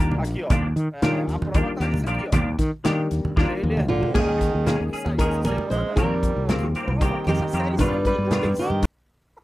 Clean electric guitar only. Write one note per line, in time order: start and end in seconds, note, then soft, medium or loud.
0.00 0.15 A#3 soft
0.00 0.15 D4 soft
0.00 0.14 G4 soft
0.50 0.66 F3 medium
0.50 0.66 A#3 medium
0.50 0.66 D4 loud
0.50 0.66 G4 loud
1.02 1.18 F3 medium
1.02 1.18 A#3 medium
1.02 1.19 D4 medium
1.02 1.19 G4 medium
1.55 1.70 F3 medium
1.55 1.70 A#3 medium
1.55 1.71 D4 medium
1.55 1.71 G4 medium
1.81 1.97 A#3 soft
1.81 1.97 D4 soft
1.81 1.96 G4 medium
2.07 2.22 F3 medium
2.07 2.22 A#3 medium
2.07 2.23 D4 medium
2.07 2.23 G4 medium
2.32 2.48 F3 medium
2.32 2.48 A#3 medium
2.32 2.48 D4 medium
2.32 2.49 G4 loud
2.84 3.00 F3 medium
2.84 3.00 A#3 medium
2.84 3.00 D4 medium
2.84 3.01 G4 medium
3.36 3.52 F3 medium
3.36 3.52 A#3 medium
3.36 3.53 D4 medium
3.36 3.53 G4 medium
4.14 4.30 A#3 medium
4.14 4.30 C#4 medium
4.14 4.31 G#4 medium
4.67 4.82 A#3 medium
4.67 4.83 C#4 medium
4.67 4.83 G#4 medium
4.93 5.09 C#4 soft
4.93 5.09 G#4 medium
5.20 5.35 A#3 medium
5.20 5.35 C#4 medium
5.20 5.35 G#4 medium
5.45 5.61 C#4 soft
5.45 5.61 G#4 soft
5.97 6.13 D#3 medium
5.97 6.13 A#3 medium
5.97 6.13 C4 medium
5.97 6.13 G4 medium
6.49 6.65 D#3 soft
6.49 6.65 A#3 medium
6.49 6.65 C4 medium
6.49 6.65 G4 medium
6.76 6.92 A#3 soft
6.76 6.91 C4 medium
6.76 6.91 G4 medium
7.01 7.17 D#3 medium
7.01 7.17 A#3 medium
7.01 7.17 C4 medium
7.01 7.17 G4 medium
7.27 7.44 A#3 soft
7.27 7.43 C4 soft
7.27 7.43 G4 soft
7.53 7.69 D#3 medium
7.53 7.69 A#3 medium
7.53 7.69 C4 medium
7.53 7.69 G4 medium
7.80 7.95 D#3 medium
7.80 7.95 B3 medium
7.80 7.95 D4 medium
7.80 7.96 F4 medium
8.31 8.47 D#3 soft
8.31 8.47 B3 soft
8.31 8.48 D4 medium
8.31 8.48 F4 medium